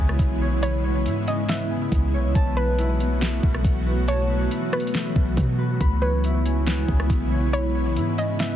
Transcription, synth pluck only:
0, 0, Header, 1, 2, 480
1, 0, Start_track
1, 0, Key_signature, 4, "minor"
1, 0, Tempo, 431655
1, 696, Time_signature, 4, 2, 24, 8
1, 9515, End_track
2, 0, Start_track
2, 0, Title_t, "Synth pluck"
2, 0, Program_c, 0, 84
2, 0, Note_on_c, 0, 71, 81
2, 170, Note_off_c, 0, 71, 0
2, 697, Note_on_c, 0, 73, 103
2, 1374, Note_off_c, 0, 73, 0
2, 1421, Note_on_c, 0, 75, 87
2, 1647, Note_off_c, 0, 75, 0
2, 1662, Note_on_c, 0, 76, 79
2, 2110, Note_off_c, 0, 76, 0
2, 2854, Note_on_c, 0, 71, 87
2, 4011, Note_off_c, 0, 71, 0
2, 4540, Note_on_c, 0, 73, 104
2, 5215, Note_off_c, 0, 73, 0
2, 5258, Note_on_c, 0, 71, 89
2, 5934, Note_off_c, 0, 71, 0
2, 6691, Note_on_c, 0, 71, 81
2, 7849, Note_off_c, 0, 71, 0
2, 8376, Note_on_c, 0, 73, 104
2, 9053, Note_off_c, 0, 73, 0
2, 9101, Note_on_c, 0, 75, 89
2, 9327, Note_off_c, 0, 75, 0
2, 9341, Note_on_c, 0, 76, 75
2, 9515, Note_off_c, 0, 76, 0
2, 9515, End_track
0, 0, End_of_file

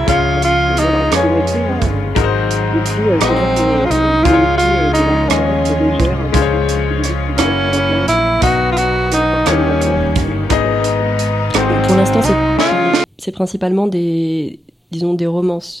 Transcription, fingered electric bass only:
0, 0, Header, 1, 2, 480
1, 0, Start_track
1, 0, Tempo, 694444
1, 55, Time_signature, 6, 3, 24, 8
1, 9013, End_track
2, 0, Start_track
2, 0, Title_t, "Fingered electric bass"
2, 0, Program_c, 0, 33
2, 53, Note_on_c, 0, 37, 81
2, 748, Note_off_c, 0, 37, 0
2, 771, Note_on_c, 0, 41, 59
2, 1226, Note_off_c, 0, 41, 0
2, 1257, Note_on_c, 0, 31, 67
2, 1478, Note_off_c, 0, 31, 0
2, 1494, Note_on_c, 0, 32, 78
2, 2189, Note_off_c, 0, 32, 0
2, 2216, Note_on_c, 0, 34, 60
2, 2670, Note_off_c, 0, 34, 0
2, 2696, Note_on_c, 0, 36, 73
2, 2919, Note_off_c, 0, 36, 0
2, 2941, Note_on_c, 0, 37, 81
2, 3633, Note_off_c, 0, 37, 0
2, 3660, Note_on_c, 0, 39, 69
2, 4113, Note_off_c, 0, 39, 0
2, 4145, Note_on_c, 0, 36, 61
2, 4364, Note_off_c, 0, 36, 0
2, 4384, Note_on_c, 0, 37, 78
2, 5102, Note_on_c, 0, 30, 66
2, 5113, Note_off_c, 0, 37, 0
2, 5554, Note_off_c, 0, 30, 0
2, 5579, Note_on_c, 0, 34, 63
2, 5801, Note_off_c, 0, 34, 0
2, 5822, Note_on_c, 0, 35, 77
2, 6514, Note_off_c, 0, 35, 0
2, 6543, Note_on_c, 0, 39, 72
2, 7023, Note_on_c, 0, 31, 63
2, 7034, Note_off_c, 0, 39, 0
2, 7242, Note_off_c, 0, 31, 0
2, 7260, Note_on_c, 0, 32, 82
2, 7951, Note_off_c, 0, 32, 0
2, 7976, Note_on_c, 0, 32, 83
2, 8428, Note_off_c, 0, 32, 0
2, 8455, Note_on_c, 0, 36, 64
2, 8676, Note_off_c, 0, 36, 0
2, 9013, End_track
0, 0, End_of_file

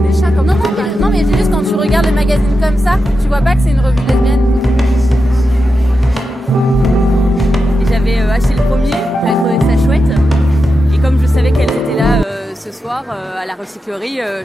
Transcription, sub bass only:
0, 0, Header, 1, 2, 480
1, 0, Start_track
1, 0, Tempo, 689655
1, 928, Time_signature, 4, 2, 24, 8
1, 8513, End_track
2, 0, Start_track
2, 0, Title_t, "Sub bass"
2, 0, Program_c, 0, 38
2, 0, Note_on_c, 0, 38, 91
2, 419, Note_off_c, 0, 38, 0
2, 692, Note_on_c, 0, 28, 98
2, 1085, Note_off_c, 0, 28, 0
2, 1317, Note_on_c, 0, 30, 98
2, 2099, Note_off_c, 0, 30, 0
2, 2131, Note_on_c, 0, 28, 101
2, 2376, Note_on_c, 0, 33, 88
2, 2386, Note_off_c, 0, 28, 0
2, 2767, Note_off_c, 0, 33, 0
2, 2852, Note_on_c, 0, 33, 110
2, 3173, Note_off_c, 0, 33, 0
2, 3233, Note_on_c, 0, 35, 91
2, 4256, Note_off_c, 0, 35, 0
2, 4686, Note_on_c, 0, 30, 89
2, 4756, Note_off_c, 0, 30, 0
2, 4769, Note_on_c, 0, 31, 107
2, 5091, Note_off_c, 0, 31, 0
2, 5152, Note_on_c, 0, 29, 95
2, 5936, Note_off_c, 0, 29, 0
2, 5974, Note_on_c, 0, 28, 94
2, 6169, Note_off_c, 0, 28, 0
2, 6692, Note_on_c, 0, 36, 104
2, 7014, Note_off_c, 0, 36, 0
2, 7077, Note_on_c, 0, 38, 96
2, 8099, Note_off_c, 0, 38, 0
2, 8373, Note_on_c, 0, 28, 98
2, 8513, Note_off_c, 0, 28, 0
2, 8513, End_track
0, 0, End_of_file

